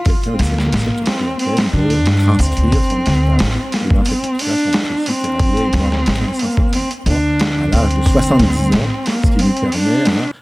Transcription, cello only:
0.34 C4
0.40 A#3
1.07 C4
1.40 C4
1.74 D4
2.40 C4
3.75 A#3
4.08 C4
4.41 D4
5.08 C4
6.41 A#3
6.74 C4
7.09 D4
7.74 C4
9.08 A#3
9.41 C4
9.75 D4

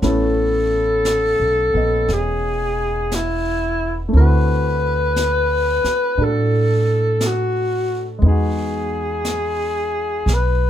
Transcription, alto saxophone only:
0.07 A4
2.13 G#4
3.15 E4
4.17 B4
6.24 A4
7.27 F#4
8.28 G#4
10.34 B4

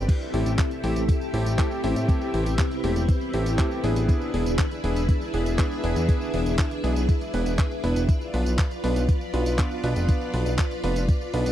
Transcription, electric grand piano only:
0.34 A3 C4 E4 G4
0.84 A3 C4 E4 G4
1.34 A3 C4 E4 G4
1.84 A3 C4 E4 G4
2.34 A3 C4 E4 G4
2.84 A3 C4 E4 G4
3.34 A3 C4 E4 G4
3.84 B3 D4 E4 G#4
4.34 B3 D4 E4 G#4
4.84 B3 D4 E4 G#4
5.34 B3 D4 E4 G#4
5.84 B3 D4 E4 G#4
6.34 B3 D4 E4 G#4
6.84 B3 D4 E4 G#4
7.34 B3 D4 E4 B4
7.84 B3 D4 E4 B4
8.34 B3 D4 F4 B4
8.84 B3 D4 F4 B4
9.34 B3 D4 F4 B4
9.84 B3 D4 F4 B4
10.34 B3 D4 F4 B4
10.84 B3 D4 F4 B4
11.34 B3 D4 F4 B4

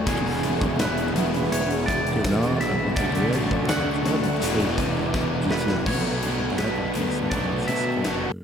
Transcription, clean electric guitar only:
0.08 G#4
0.80 B4
1.52 C#5
1.86 D5
2.61 E5
2.96 D5
3.68 F#5
5.51 B4
5.87 C#5
6.58 B4
7.30 D5
7.67 E5

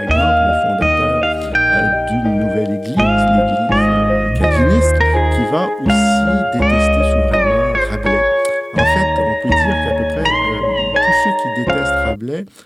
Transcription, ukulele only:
0.06 D#4 G4 A#4 D#5
0.49 D#4 G4 D#5
0.80 D#4 G4 A#4 D#5
1.21 D#4 G4 D#5
1.52 D#4 G4 A#4 D#5
1.92 D#4 G4 D#5
2.24 D#4 G4 A#4 D#5
2.97 D#4 F4 G#4 C5
3.38 D#4 F4 C5
3.68 D#4 F4 G#4 C5
4.09 D#4 F4 C5
4.41 D#4 F4 G#4 C5
4.81 D#4 F4 C5
5.13 D#4 F4 G#4 C5
5.85 F4 G#4 A#4 C#5
6.27 F4 G#4 C#5
6.59 F4 G#4 A#4 C#5
7.00 F4 G#4 C#5
7.31 F4 G#4 A#4 C#5
7.73 F4 G#4
8.04 F4 G#4 A#4 C#5
8.76 D#4 G#4 A#4 C#5
9.17 D#4 G#4 C#5
9.48 D#4 G#4 A#4 C#5
9.90 D#4 G#4 C#5
10.21 D#4 G#4 A#4 C#5
10.63 D#4 G#4 C#5
10.93 D#4 G#4 A#4 C#5
11.66 F4 G#4 C5 C#5
12.07 F4 G#4 C#5

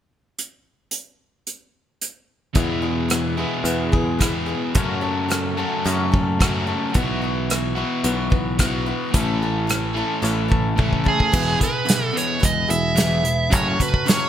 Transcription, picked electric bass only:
2.56 E2
3.64 E2
4.75 F#2
5.86 F#2
6.95 B1
8.04 B1
9.14 A1
10.23 A1
11.33 E1
12.44 E1
12.69 E1
13.53 F#1

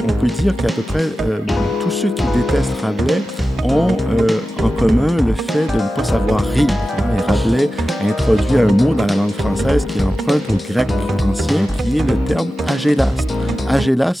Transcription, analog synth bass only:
0.09 G#1
0.59 C2
0.89 G1
1.19 G#1
1.49 G1
2.19 G1
2.49 C2
2.99 D#2
3.39 C2
3.69 A#1
3.99 C2
4.59 G#1
4.78 G1
4.89 G#1
5.19 G1
5.68 G#1
5.98 A#1
6.09 G1
6.39 B1
6.69 G1
6.99 B1
7.29 C2
7.79 D#2
8.19 C2
8.49 A#1
8.79 C2
9.39 G#1
9.59 G1
9.69 G#1
9.99 G1
10.49 G#1
10.79 C2
10.89 G2
11.09 G2
11.39 D#2
11.49 G2
11.69 G1
11.99 B1
12.09 C2
12.59 D#2
12.99 C2
13.29 A#1
13.59 C2

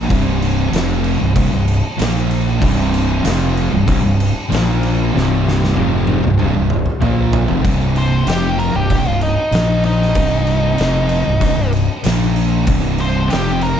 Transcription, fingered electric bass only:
0.10 C1
0.72 F1
1.21 C1
1.36 C1
1.52 C1
2.00 A#1
2.62 C1
3.25 F1
3.73 C1
3.88 C1
4.04 C1
4.51 A#1
5.15 C1
5.78 F1
6.24 C1
6.41 C1
6.56 C1
7.02 A#1
7.49 F1
7.65 C1
8.26 F1
8.74 C1
8.90 C1
9.05 C1
9.51 A#1
10.15 C1
10.79 F1
11.27 C1
11.41 C1
11.57 C1
12.05 A#1
12.67 C1
13.32 F1

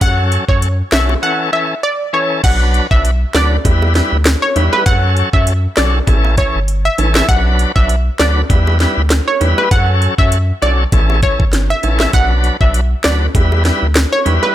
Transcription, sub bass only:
0.01 F#2
0.48 F#2
0.92 B1
2.44 B1
2.91 B1
3.34 D2
3.65 E2
4.12 D2
4.56 E2
4.86 F#2
5.33 F#2
5.77 B1
6.07 A1
6.55 G1
6.98 A1
7.29 B1
7.76 B1
8.20 D2
8.50 E2
8.97 D2
9.41 E2
9.71 F#2
10.18 F#2
10.62 B1
10.92 A1
11.40 G1
11.83 A1
12.14 B1
12.61 B1
13.05 D2
13.35 E2
13.82 D2
14.26 E2

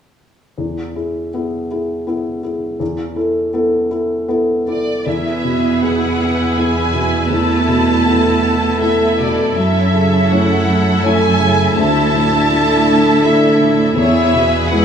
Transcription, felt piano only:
0.58 E2
0.95 E4 G#4
1.34 B3 E4 G#4
1.71 E4 G#4
2.07 B3 E4 G#4
2.43 E4 G#4
2.80 E2
3.16 E4 A4
3.53 B3 E4 A4
3.91 E4 A4
4.28 B3 E4 A4
4.67 E4 A4
5.06 E2
5.44 B2
5.82 B3 E4 G#4
6.19 B3
6.57 B3 E4 G#4
6.93 B2
7.30 E2
7.67 B2
8.05 B3 E4 A4
8.43 B3
8.81 B3 E4 A4
9.19 B2
9.56 F#2
9.93 C#3
10.30 A3 E4 C#5
10.66 A3
11.03 A3 E4 C#5
11.39 C#3
11.76 D2
12.13 A2
12.50 A3 E4 D5
12.86 A3
13.24 A3 E4 D5
13.59 A2
13.96 E2
14.33 B2
14.70 G#3 E4 B4

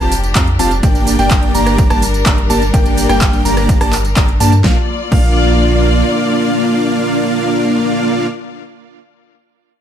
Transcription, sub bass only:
0.00 F1
0.36 F2
0.59 F1
0.83 G1
1.19 G1
1.55 G1
1.90 G1
2.26 G1
2.50 G1
2.74 G1
3.09 G1
3.45 G1
3.81 G1
4.17 G1
4.40 G2
4.64 A#1
5.12 A#1

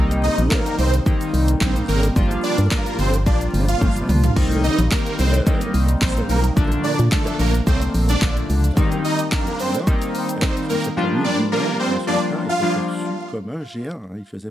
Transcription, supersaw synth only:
0.23 D#4 D#5
0.51 A#3 A#4
0.78 C4 C5
1.61 C4 C5
1.88 A#3 A#4
2.43 D4 D5
2.71 A#3 A#4
2.99 C4 C5
3.26 D4 D5
3.69 F4 F5
4.64 D#4 D#5
4.91 A#3 A#4
5.19 C4 C5
6.02 C4 C5
6.29 A#3 A#4
6.84 D4 D5
7.12 A3 A4
7.39 A#3 A#4
7.67 C4 C5
8.09 D4 D5
9.04 D#4 D#5
9.32 A#3 A#4
9.60 C4 C5
10.42 C4 C5
10.69 A#3 A#4
11.24 D4 D5
11.52 A#3 A#4
11.79 C4 C5
12.07 D4 D5
12.49 F4 F5

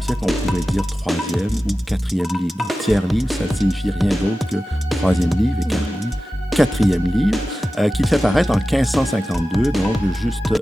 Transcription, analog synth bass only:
Already playing: G1
0.28 G1
1.49 A#1
1.89 A#1
2.90 G#1
3.10 G#1
3.50 G#1
4.71 D2
5.11 D2
6.12 G1
6.32 G1
6.72 G1
7.93 A#1
8.34 A#1
9.34 G#1
9.54 G#1
9.95 G#1

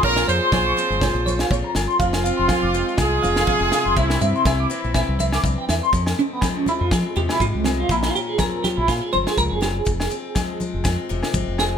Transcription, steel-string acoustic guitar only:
Already playing: F3 C4
0.03 A#2 F4
0.29 C#4
0.53 F4
0.77 F3 C4
1.02 F4
1.26 C#4
1.51 F2 F4
2.00 F2 C4
2.26 C4
2.74 F3 G#3
2.99 C4
3.23 C4
3.48 C3 C4
3.96 C3 C4
4.21 C4
4.47 C4
4.70 E3 C4
4.95 C4
5.20 C4
5.44 G2 C4
5.93 F2
6.20 C4
6.42 F3 G#3
6.67 C4
6.92 C4
7.16 C3 G#3
7.41 C4
7.67 G#3
7.90 A#2
8.17 C#4
8.40 F3 C4
8.64 C#4
8.89 C#4
9.13 F2 C4
9.38 G#2
9.61 G2
9.85 F2
10.11 C4
10.36 F3 G#3
10.60 C4
10.85 C4
11.09 C3 G#3
11.35 C4
11.59 G#3

